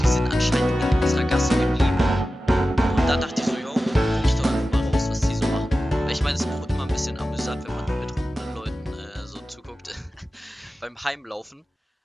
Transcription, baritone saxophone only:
X:1
M:4/4
L:1/8
Q:"Swing" 1/4=122
K:A
V:1 name="Baritone saxophone" clef=bass
B,, z6 E,, | F,, z F,, F,, E,, z3 | A,, z6 E,, | D,, z6 D,, |
B,, z6 A,, | F,, z6 F,, |]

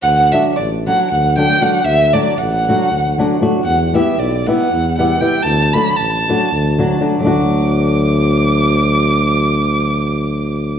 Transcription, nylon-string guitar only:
X:1
M:7/8
L:1/8
Q:1/4=117
K:D
V:1 name="Nylon-string guitar"
z [F,A,DF] z [F,A,DF] z [F,A,DF] [F,A,DF] | z [F,A,DF] z [F,A,DF] z [F,A,DF] [F,A,DF] | z [G,B,EG] z [G,B,EG] z [G,B,EG] [G,B,EG] | z [F,A,DF] z [F,A,DF] z [F,A,DF] [F,A,DF] |
[F,A,DF]6- [F,A,DF]- | [F,A,DF]6- [F,A,DF] |]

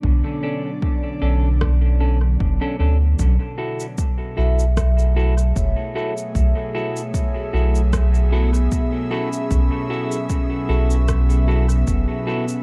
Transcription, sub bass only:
X:1
M:4/4
L:1/8
Q:"Swing 16ths" 1/4=76
K:F#m
V:1 name="Sub bass" clef=bass
B,,, z2 B,,,3 F,,, D,, | B,,, z2 B,,,3 F,,, z | B,,, z2 B,,,3 z2 | B,,, z2 B,,,3 F,,, z |]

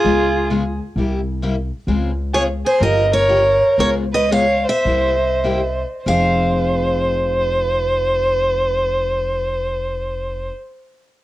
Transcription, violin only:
X:1
M:4/4
L:1/8
Q:"Swing" 1/4=107
K:Fm
V:1 name="Violin"
F2 z6 | z2 A A B B3 | B _c d =c4 z | c8- |
c8 |]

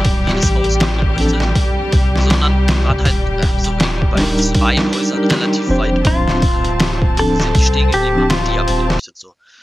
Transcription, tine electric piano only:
X:1
M:4/4
L:1/16
Q:"Swing 16ths" 1/4=80
K:Dphr
V:1 name="Tine electric piano"
z6 [F,CDA] z8 z | z6 [G,DEB]4- [G,DEB] [G,DEB]3 [F,CDc]2- | [F,CDc]2 z4 [F,CDA] z4 [F,CDG] z4 |]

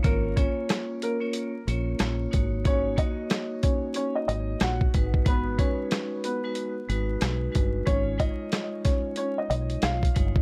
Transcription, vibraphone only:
X:1
M:4/4
L:1/16
Q:"Swing 16ths" 1/4=92
K:G#dor
V:1 name="Vibraphone"
[A,CEc]2 [A,CEc]4- [A,CEc] [A,CEc]2 z [A,CEc]2 [A,CEc]2 [A,DFc]2 | [A,DFc]2 [A,DFc]8- [A,DFc]3 z [G,DFB]2 | [G,DFB]2 [G,DFB]4- [G,DFB] [G,DFB]2 z [G,DFB]2 [G,DFB]2 [G,DFB]2 | [G,DEc]2 [G,DEc]8- [G,DEc]3 z [G,DEc]2 |]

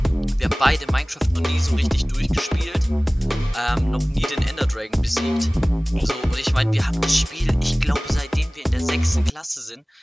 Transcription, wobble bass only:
X:1
M:4/4
L:1/16
Q:"Swing 16ths" 1/4=129
K:Ephr
V:1 name="Wobble bass" clef=bass
E,,,3 B,,, z D,,, z4 E,,4 D,,2 | D,,,3 A,,, z C,, z2 D,,2 D,,,4 z ^G,,,- | ^G,,,3 ^D,,, z ^F,,, z4 D,,, ^D,,4 G,,, | A,,,3 E,,, z G,,, z2 A,,2 A,,,4 z E,,,- |
E,,,3 B,,, z D,,, z4 E,,4 D,,2 |]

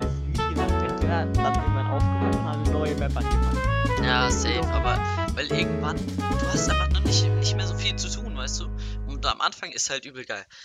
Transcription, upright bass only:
X:1
M:3/4
L:1/8
Q:"Swing" 1/4=183
K:F#dor
V:1 name="Upright bass" clef=bass
C,,2 D,,2 E,, z | F,,2 A,,2 G,,2 | F,,2 A,,2 E,,2 | C,,2 B,,,2 A,,,2 |
C,,2 D,,2 (3E,, C,, A,,, | F,,2 D,,2 E,,2 | F,,2 B,,,2 C,,2 | G,,,6- |
G,,,6 |]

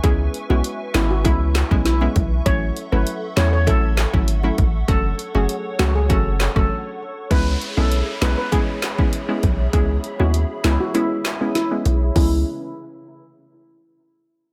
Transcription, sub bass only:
X:1
M:4/4
L:1/16
Q:1/4=99
K:C#m
V:1 name="Sub bass" clef=bass
C,,2 z B,,, z2 G,,,2 C,,3 B,,,3 B,,,2 | A,,,2 z G,,, z2 E,,2 A,,,3 G,,,3 A,,,2 | F,,,2 z F,,, z2 C,,2 F,,,3 F,,, z4 | C,,2 z B,,,2 z B,,, z6 z B,,,2 |
C,,2 z D,,2 z C,, z6 z B,,,2 | C,,2 z12 z2 |]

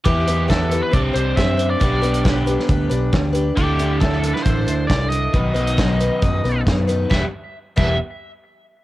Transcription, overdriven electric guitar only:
X:1
M:4/4
L:1/8
Q:1/4=136
K:Em
V:1 name="Overdriven electric guitar"
[E,B,EGB]4 [CDGc]4 | [B,DGB]8 | [D,DEA]8 | [B,,^D,F,B,^DB]8 |
[E,,B,,E,G,B,E] z2 [E,,B,,E,G,B,E] z4 |]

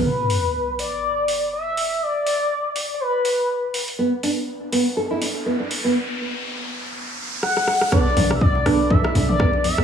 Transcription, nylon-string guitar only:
X:1
M:4/4
L:1/16
Q:"Swing 16ths" 1/4=122
K:Bm
V:1 name="Nylon-string guitar"
z16 | z16 | B, z D z3 B, z A E D z B, D z B, | z16 |
B, z D z3 B, z A E D z B, D z B, |]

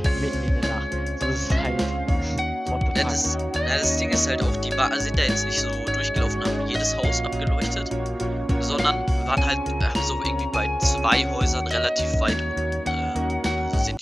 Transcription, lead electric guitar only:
X:1
M:4/4
L:1/16
Q:1/4=103
K:Ebdor
V:1 name="Lead electric guitar"
d4 d4 d2 f6 | g8 e6 z2 | d4 d4 d6 e2 | f12 g4 |
a4 b4 a4 g4 | e4 d4 g4 g3 z |]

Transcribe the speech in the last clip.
Mitten in der Nacht. So ist halt. What the Na, fuck? das, na, das Ding ist halt auch, die war, sind da jetzt nicht so durchgelaufen, haben jedes Haus abgeleuchtet, sondern waren halt, haben so irgendwie bei zwei Häusern relativ weit unten, ähm, also sind